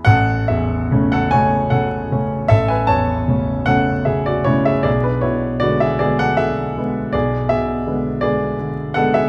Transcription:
<<
  \new Staff \with { instrumentName = "Grand piano" } { \time 12/8 \key a \major \tempo 4. = 52 <a' fis''>8 <gis' e''>8. <a' fis''>16 <cis'' gis''>8 <a' fis''>4 <a' e''>16 <b' gis''>16 <cis'' a''>4 <a' fis''>8 <gis' e''>16 <fis' d''>16 <e' cis''>16 <gis' e''>16 | <gis' d''>16 <d' b'>16 <e' cis''>8 <fis' d''>16 <gis' e''>16 <gis' d''>16 <a' fis''>16 <gis' e''>4 <gis' d''>8 <gis' e''>4 <gis' d''>4 <a' fis''>16 <gis' e''>16 | }
  \new Staff \with { instrumentName = "Grand piano" } { \clef bass \time 12/8 \key a \major a,,8 e,8 <cis a cis'>8 <cis a cis'>8 cis8 <cis a cis'>8 a,,8 e,8 <cis a cis'>8 <cis a cis'>8 cis8 <cis a cis'>8 | b,,8 b,8 <d gis b>8 <d gis b>8 d8 <d gis b>8 b,,8 b,8 <d gis b>8 <d gis b>8 d8 <d gis b>8 | }
>>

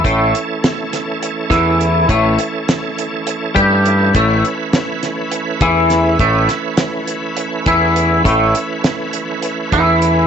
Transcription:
<<
  \new Staff \with { instrumentName = "Tonewheel organ" } { \time 7/8 \key a \mixolydian \tempo 4 = 102 a'2.~ a'8~ | a'2.~ a'8 | b'2.~ b'8~ | b'2.~ b'8~ |
b'2.~ b'8 | }
  \new Staff \with { instrumentName = "Tonewheel organ" } { \time 7/8 \key a \mixolydian <e a cis'>2.~ <e a cis'>8~ | <e a cis'>2.~ <e a cis'>8~ | <e a cis'>2.~ <e a cis'>8~ | <e a cis'>2.~ <e a cis'>8~ |
<e a cis'>2.~ <e a cis'>8 | }
  \new Staff \with { instrumentName = "Clean electric guitar" } { \clef bass \time 7/8 \key a \mixolydian <a, a>8 r2 <e e'>4 | <a, a>8 r2 <g g'>4 | <a, a>8 r2 <e e'>4 | <a, a>8 r2 <e e'>4 |
<a, a>8 r2 <e e'>4 | }
  \new Staff \with { instrumentName = "Picked electric bass" } { \clef bass \time 7/8 \key a \mixolydian a,,8 r2 e,4 | a,,8 r2 g,4 | a,,8 r2 e,4 | a,,8 r2 e,4 |
a,,8 r2 e,4 | }
  \new DrumStaff \with { instrumentName = "Drums" } \drummode { \time 7/8 <hh bd>8 hh8 <hh sn>8 <hh sn>8 hh8 <hh bd sn>8 hh8 | <hh bd>8 hh8 <hh sn>8 hh8 hh8 <hh bd>8 hh8 | <hh bd>8 hh8 <hh sn>8 <hh sn>8 hh8 <hh bd>8 <hh sn>8 | <hh bd>8 <hh sn>8 <hh sn>8 hh8 hh8 <hh bd>8 hh8 |
<hh bd>8 hh8 <hh sn>8 hh8 hh8 <hh bd>8 hh8 | }
>>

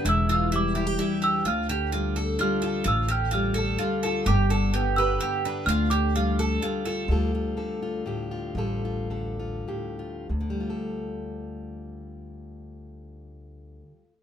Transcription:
<<
  \new Staff \with { instrumentName = "Celesta" } { \time 3/4 \key d \dorian \tempo 4 = 128 e'''8 e'''8 d'''4. e'''8 | f'''2 f'''4 | e'''8 f'''8 f'''4. r8 | d'''4. e'''4. |
f'''8 d'''4. r4 | r2. | r2. | r2. |
r2. | }
  \new Staff \with { instrumentName = "Mandolin" } { \time 3/4 \key d \dorian e'8 f'8 e'8 g'8 e'8 g'8 | f'8 g'8 f'8 a'8 f'8 a'8 | f'8 g'8 f'8 a'8 f'8 a'8 | g'8 a'8 g'8 b'8 g'8 b'8 |
f'8 g'8 f'8 a'8 f'8 a'8 | r2. | r2. | r2. |
r2. | }
  \new Staff \with { instrumentName = "Steel-string acoustic guitar" } { \clef bass \time 3/4 \key d \dorian << { r4 g8 e'16 g'16 g8 d'8 | r4 g8 a'8 g8 f'8 | r4 g8 a'8 g8 f'8 | r4 b8 g'8 b8 d'8 |
r4 g8 a'8 g8 f'8 | <g f' a'>8 f'8 a'8 f'8 g'8 f'8 | <g f' a'>8 f'8 a'8 f'8 g'8 f'8 | <d g f' a'>2.~ |
<d g f' a'>2. | } \\ { <e, d>8 e2~ e8 | d,8 d2~ d8 | d,8 d2~ d8 | g,8 d2~ d8 |
d,8 d2~ d8 | d,4 d4 a,4 | d,4 d4 a,4 | d,2.~ |
d,2. | } >> }
  \new Staff \with { instrumentName = "Upright bass" } { \clef bass \time 3/4 \key d \dorian e,,2 r4 | d,2 r4 | a,,2 r4 | g,,2 r4 |
d,2 r4 | d,2 r4 | a,,2 r4 | d,2.~ |
d,2. | }
>>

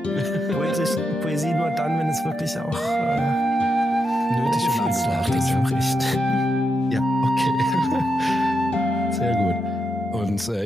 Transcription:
<<
  \new Staff \with { instrumentName = "Flute" } { \time 3/4 \key g \minor \tempo 4 = 68 d''8 c''8 d''8 f''8 g''8 d''8 | f''8 g''4 a''8 bes''8 f''8 | g''8 g''8 g''8 r8 bes''4 | a''4 f''8 f''8 f''8. r16 | }
  \new Staff \with { instrumentName = "Steel-string acoustic guitar" } { \time 3/4 \key g \minor g8 bes8 <bes d' g'>2 | bes8 d'8 <d' f' bes'>2 | c8 g8 <g c' g'>2 | f,8 g8 <g a f'>2 | }
>>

